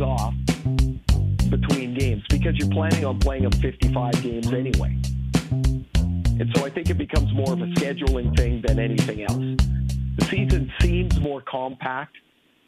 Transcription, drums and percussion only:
0.18 closed hi-hat medium
0.48 snare loud
0.48 closed hi-hat medium
0.79 kick medium
0.79 closed hi-hat medium
1.09 kick loud
1.09 closed hi-hat medium
1.39 kick medium
1.39 closed hi-hat medium
1.70 snare loud
1.70 closed hi-hat medium
2.00 closed hi-hat medium
2.30 kick loud
2.30 closed hi-hat medium
2.60 closed hi-hat medium
2.91 snare loud
2.91 closed hi-hat medium
3.21 kick medium
3.21 closed hi-hat medium
3.52 kick loud
3.52 closed hi-hat medium
3.82 kick medium
3.82 closed hi-hat medium
4.13 snare loud
4.13 closed hi-hat medium
4.43 closed hi-hat medium
4.74 kick loud
4.74 closed hi-hat medium
5.04 closed hi-hat medium
5.34 snare loud
5.34 closed hi-hat medium
5.64 kick medium
5.64 closed hi-hat medium
5.95 kick loud
5.95 closed hi-hat medium
6.25 kick medium
6.25 closed hi-hat medium
6.55 snare medium
6.55 closed hi-hat medium
6.86 closed hi-hat medium
7.16 kick loud
7.16 closed hi-hat medium
7.46 closed hi-hat medium
7.76 snare loud
7.76 closed hi-hat medium
8.07 kick medium
8.07 closed hi-hat medium
8.37 kick loud
8.37 closed hi-hat medium
8.68 kick medium
8.68 closed hi-hat medium
8.98 snare loud
8.98 closed hi-hat medium
9.29 closed hi-hat medium
9.59 kick loud
9.59 closed hi-hat medium
9.89 closed hi-hat medium
10.20 snare loud
10.20 closed hi-hat medium
10.50 kick medium
10.50 closed hi-hat medium
10.81 kick loud
10.81 closed hi-hat medium
11.11 kick medium
11.11 closed hi-hat medium

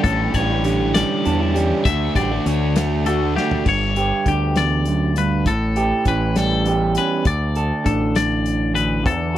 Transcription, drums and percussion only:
0.04 kick loud
0.04 closed hi-hat medium
0.34 kick medium
0.34 closed hi-hat medium
0.64 closed hi-hat medium
0.95 snare loud
0.95 closed hi-hat medium
1.25 closed hi-hat medium
1.56 closed hi-hat medium
1.85 kick loud
1.85 closed hi-hat medium
2.15 kick medium
2.15 closed hi-hat medium
2.46 closed hi-hat medium
2.76 snare loud
2.76 closed hi-hat medium
3.06 closed hi-hat medium
3.37 snare medium
3.51 floor tom medium
3.66 kick loud
3.66 crash medium
3.96 closed hi-hat medium
4.26 kick medium
4.26 closed hi-hat medium
4.56 snare medium
4.56 closed hi-hat medium
4.85 closed hi-hat medium
5.16 closed hi-hat medium
5.46 kick loud
5.46 closed hi-hat medium
5.76 closed hi-hat medium
6.05 kick medium
6.05 closed hi-hat medium
6.36 snare medium
6.36 closed hi-hat medium
6.65 closed hi-hat medium
6.95 closed hi-hat medium
7.25 kick loud
7.25 closed hi-hat medium
7.55 closed hi-hat medium
7.86 kick medium
7.86 closed hi-hat medium
8.15 snare medium
8.15 closed hi-hat medium
8.46 closed hi-hat medium
8.76 closed hi-hat medium
9.06 kick loud
9.06 closed hi-hat medium

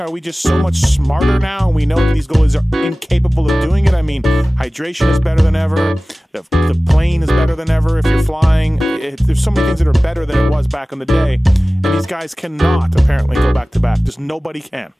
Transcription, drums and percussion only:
0.07 closed hi-hat medium
0.29 closed hi-hat soft
0.45 closed hi-hat medium
0.67 closed hi-hat soft
0.83 kick loud
0.83 cross-stick loud
0.83 closed hi-hat medium
1.05 closed hi-hat medium
1.21 closed hi-hat medium
1.59 closed hi-hat medium
1.80 closed hi-hat soft
1.96 closed hi-hat medium
2.34 kick loud
2.34 cross-stick loud
2.34 closed hi-hat medium
2.56 closed hi-hat soft
2.73 closed hi-hat medium
2.94 closed hi-hat soft
3.10 closed hi-hat medium
3.32 closed hi-hat soft
3.48 closed hi-hat medium
3.70 closed hi-hat soft
3.86 kick loud
3.86 cross-stick loud
3.86 closed hi-hat medium
4.08 closed hi-hat medium
4.24 closed hi-hat medium
4.63 closed hi-hat medium
4.85 closed hi-hat soft
5.01 closed hi-hat medium
5.38 kick loud
5.38 cross-stick loud
5.38 closed hi-hat medium
5.60 closed hi-hat soft
5.77 closed hi-hat medium
5.98 closed hi-hat soft
6.15 closed hi-hat medium
6.36 closed hi-hat soft
6.52 closed hi-hat medium
6.73 closed hi-hat soft
6.90 kick loud
6.90 cross-stick loud
6.90 closed hi-hat medium
7.12 closed hi-hat medium
7.28 closed hi-hat medium
7.67 closed hi-hat medium
7.89 closed hi-hat soft
8.05 closed hi-hat medium
8.42 kick loud
8.42 cross-stick loud
8.42 closed hi-hat medium
8.64 closed hi-hat soft
8.80 cross-stick medium
8.80 open hi-hat medium
9.02 closed hi-hat soft
9.18 closed hi-hat medium
9.40 closed hi-hat soft
9.56 closed hi-hat medium
9.78 closed hi-hat soft
9.94 kick loud
9.94 cross-stick loud
9.94 closed hi-hat medium
10.16 closed hi-hat medium
10.32 closed hi-hat medium
10.71 closed hi-hat medium
10.92 closed hi-hat soft
11.08 closed hi-hat medium
11.45 kick loud
11.45 cross-stick loud
11.45 closed hi-hat medium
11.68 closed hi-hat medium
11.84 closed hi-hat medium
12.05 closed hi-hat soft
12.21 closed hi-hat medium
12.43 closed hi-hat soft
12.59 closed hi-hat medium
12.81 closed hi-hat soft
12.97 kick loud
12.97 cross-stick loud
12.97 closed hi-hat medium
13.19 closed hi-hat medium
13.35 closed hi-hat medium
13.74 closed hi-hat medium
13.95 closed hi-hat soft

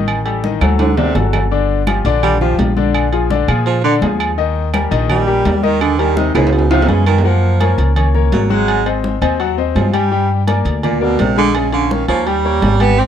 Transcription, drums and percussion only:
0.08 high conga soft
0.08 low agogo loud
0.08 claves medium
0.26 high conga soft
0.26 low agogo medium
0.44 high conga loud
0.44 low timbale medium
0.61 high conga loud
0.61 high timbale medium
0.61 low agogo loud
0.61 claves medium
0.79 high conga medium
0.79 high timbale medium
0.79 low agogo medium
0.97 low conga loud
0.97 low timbale loud
1.15 low conga loud
1.15 low timbale medium
1.15 low agogo medium
1.33 low conga medium
1.33 low timbale medium
1.33 low agogo loud
1.33 claves medium
1.52 high conga soft
1.69 high conga soft
1.87 high conga loud
1.87 low timbale medium
1.87 low agogo loud
1.87 claves medium
2.05 high conga soft
2.05 low agogo medium
2.23 high conga soft
2.23 low conga medium
2.23 low agogo loud
2.23 claves medium
2.41 high conga soft
2.41 low conga medium
2.59 high conga loud
2.59 low timbale medium
2.59 low agogo medium
2.77 high conga medium
2.94 high conga soft
2.94 low agogo loud
2.94 claves medium
3.12 high conga soft
3.12 low agogo medium
3.30 high conga medium
3.30 low timbale medium
3.48 high conga soft
3.48 low agogo loud
3.48 claves medium
3.66 high conga soft
3.66 low agogo medium
3.84 high conga soft
4.02 high conga medium
4.02 low timbale medium
4.02 low agogo medium
4.20 low agogo loud
4.20 claves medium
4.38 high conga soft
4.56 high conga soft
4.74 high conga loud
4.74 low timbale medium
4.74 low agogo loud
4.74 claves medium
4.92 high conga soft
4.92 low agogo medium
5.09 high conga soft
5.09 low conga medium
5.09 low agogo loud
5.09 claves medium
5.27 high conga soft
5.45 high conga loud
5.45 low timbale medium
5.45 low agogo medium
5.64 high conga medium
5.81 low agogo loud
5.81 claves medium
5.99 high conga soft
5.99 low agogo medium
6.17 high conga medium
6.17 low timbale medium
6.35 high timbale medium
6.35 low agogo loud
6.35 claves medium
6.47 high timbale loud
6.53 high conga soft
6.53 low agogo medium
6.59 high timbale medium
6.71 high conga soft
6.71 high timbale loud
6.82 low timbale medium
6.88 high conga loud
6.88 low agogo loud
7.06 high conga medium
7.06 low agogo loud
7.06 claves medium
7.18 low timbale medium
7.25 high conga soft
7.43 high conga soft
7.61 high conga loud
7.61 low timbale medium
7.61 low agogo loud
7.78 high conga soft
7.78 low agogo medium
7.96 high conga soft
7.96 low conga medium
7.96 low agogo loud
8.15 high conga soft
8.15 low conga medium
8.32 high conga loud
8.32 low timbale medium
8.32 low agogo medium
8.50 high conga medium
8.68 high conga soft
8.68 low agogo loud
8.86 high conga soft
8.86 low agogo medium
9.04 high conga medium
9.04 low timbale medium
9.22 high conga soft
9.22 low agogo loud
9.40 high conga soft
9.40 low agogo medium
9.58 high conga soft
9.76 high conga loud
9.76 low timbale medium
9.76 low agogo medium
9.94 high conga medium
9.94 low agogo loud
10.12 high conga soft
10.30 high conga soft
10.47 high conga medium
10.47 low timbale medium
10.47 low agogo loud
10.66 low agogo medium
10.83 high conga soft
10.83 low conga medium
10.83 low agogo medium
11.02 high conga soft
11.19 high conga medium
11.19 low timbale medium
11.19 low agogo medium
11.38 high conga medium
11.55 low agogo loud
11.72 high conga soft
11.72 low agogo medium
11.90 high conga medium
11.90 low timbale medium
12.08 low agogo loud
12.27 high conga soft
12.27 low agogo medium
12.45 high conga soft
12.62 high conga loud
12.62 low timbale medium
12.62 low agogo medium
12.80 high conga medium
12.80 low agogo loud

